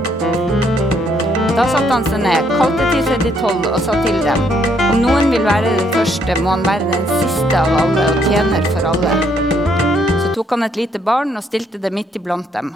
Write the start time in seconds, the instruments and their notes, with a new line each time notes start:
Already playing: upright bass F2
0.05 grand piano A3 A4 C5, high bongo, high conga, high timbale, maracas
0.20 tenor saxophone E3, grand piano F3 F4 F5, high conga, maracas
0.33 tenor saxophone F3, high bongo, high conga, high timbale, maracas
0.48 upright bass C2, tenor saxophone G#3, grand piano A3 A4 C5, high bongo, high conga, maracas
0.62 tenor saxophone A3, high bongo, high conga, high timbale, maracas
0.76 tenor saxophone G3, grand piano A3 A4 C5, high bongo, high conga, high timbale, maracas
0.91 upright bass E2, tenor saxophone E3, high bongo, low bongo, high conga, high timbale, low timbale, maracas
1.06 grand piano E3 E4 E5, tenor saxophone F3, high bongo, high conga, maracas
1.20 grand piano E3 E4 E5, tenor saxophone G3, high bongo, high timbale, maracas
1.34 grand piano G3 G4 A#4, tenor saxophone A3, high bongo, high conga, high timbale
1.49 tenor saxophone A#3, high bongo, high conga, maracas
1.63 upright bass A1, grand piano E3 E4 E5, tenor saxophone C4, high bongo, high conga, high timbale, maracas
1.77 grand piano G3 G4 A4, tenor saxophone C#4, high bongo, high conga, high timbale, maracas
1.91 upright bass C#2, tenor saxophone E3, grand piano G3 G4 A4, high bongo, high conga, maracas
2.05 upright bass D2, tenor saxophone G3, high bongo, low bongo, high conga, high timbale, low timbale, maracas
2.20 grand piano F3 F4 F5, tenor saxophone A#3, high conga, maracas
2.34 grand piano A3 A4 C5, tenor saxophone C4, high bongo, high conga, high timbale, maracas
2.49 grand piano F3 F4 F5, tenor saxophone D4, high conga
2.63 tenor saxophone E4, high bongo, high conga, high timbale, maracas
2.77 upright bass A1, grand piano A3 A4 C5, tenor saxophone F4, high bongo, high conga, maracas
2.91 tenor saxophone E4, high bongo, high conga, high timbale, maracas
3.06 grand piano A3 A4 C5, tenor saxophone C4, high bongo, high conga, high timbale
3.20 upright bass D2, high bongo, low bongo, high conga, high timbale, low timbale, maracas
3.34 grand piano F#3 F#4 F#5, high bongo, high conga, maracas
3.49 grand piano F#3 F#4 F#5, high bongo, high conga, high timbale, maracas
3.63 grand piano A3 A4 C5, high bongo, high conga, high timbale, maracas
3.77 high bongo, high conga, maracas
3.92 upright bass A1, grand piano F#3 F#4 F#5, tenor saxophone E4, high bongo, high conga, high timbale, maracas
4.06 grand piano A3 A4 C5, high bongo, high conga, high timbale, maracas
4.21 upright bass A1, grand piano A3 A4 C5, tenor saxophone D4, high bongo, high conga, maracas
4.35 upright bass G1, tenor saxophone C4, high bongo, low bongo, high conga, high timbale, low timbale, maracas
4.49 grand piano G3 G4 G5, tenor saxophone A#3, high conga, maracas
4.64 grand piano A#3 A#4 D5, high bongo, high conga, high timbale, claves, maracas
4.78 grand piano G3 G4 G5, tenor saxophone F4, high conga, maracas
4.93 high bongo, high conga, high timbale, maracas
5.07 upright bass D2, grand piano A#3 A#4 D5, tenor saxophone E4, high bongo, high conga, maracas
5.20 high bongo, high conga, high timbale, claves, maracas
5.35 grand piano A#3 A#4 D5, tenor saxophone D4, high bongo, high conga, high timbale
5.50 upright bass F#2, tenor saxophone C4, high bongo, low bongo, high conga, high timbale, claves, maracas
5.64 grand piano F#3 F#4 F#5, tenor saxophone A#3, high bongo, maracas
5.78 grand piano F#3 F#4 F#5, high bongo, high conga, high timbale, maracas
5.92 grand piano A#3 A#4 C#5, tenor saxophone E4, high bongo, high conga, high timbale, claves, maracas
6.07 high bongo, high conga, maracas
6.21 upright bass C#2, grand piano F#3 F#4 F#5, high bongo, high conga, high timbale, maracas
6.36 grand piano A#3 A#4 C#5, high bongo, high conga, high timbale, claves, maracas
6.50 upright bass D#2, grand piano A#3 A#4 C#5, high bongo, high conga
6.64 upright bass F2, high bongo, low bongo, high conga, high timbale, low timbale, maracas
6.78 grand piano F3 F4 F5, high conga, maracas
6.93 grand piano A3 A4 C5, high bongo, high conga, high timbale, claves, maracas
7.08 grand piano F3 F4 F5, tenor saxophone D4, high conga, maracas
7.21 tenor saxophone C4, high bongo, high conga, high timbale, maracas
7.36 upright bass C2, grand piano A3 A4 C5, high bongo, high conga, maracas
7.50 high bongo, high conga, high timbale, claves, maracas
7.64 grand piano A3 A4 C5, tenor saxophone E4, high bongo, high conga, high timbale, maracas
7.78 upright bass C2, high bongo, low bongo, high conga, high timbale, claves, maracas
7.93 grand piano D#3 D#4 D#5, tenor saxophone G4, high bongo, high conga, maracas
8.07 grand piano D#3 D#4 D#5, high bongo, high conga, high timbale, maracas
8.17 high timbale
8.22 grand piano G3 G4 A#4, high conga, claves, maracas
8.26 high timbale
8.35 tenor saxophone G4, high bongo, high conga, low timbale, maracas
8.45 high timbale
8.50 upright bass F2, grand piano D#3 D#4 D#5, high bongo, high conga, maracas
8.55 low timbale
8.64 grand piano A3 A4 C5, high bongo, high conga, claves, maracas
8.79 upright bass C2, grand piano A3 A4 C5, high bongo, high conga, maracas
8.93 upright bass A#1, high bongo, low bongo, high conga, maracas
9.03 grand piano D3, low timbale
9.07 grand piano D4 D5, tenor saxophone D#4, high conga, maracas
9.12 low timbale
9.22 tenor saxophone D4, high bongo, high conga, high timbale, claves, maracas
9.36 grand piano D3 D4 D5, high bongo, high conga, high timbale, maracas
9.50 grand piano F3 F4 A4, high bongo, high conga, high timbale, maracas
9.64 upright bass F2, grand piano F3 F4 A4, tenor saxophone F4, high bongo, high conga, maracas
9.79 grand piano D3 D4 D5, high bongo, high conga, low conga, high timbale, claves, maracas
9.94 tenor saxophone G4, high conga, maracas
10.08 upright bass F2, grand piano F3 F4 A4, high bongo, low bongo, high conga, high timbale, claves, maracas
10.23 high bongo, maracas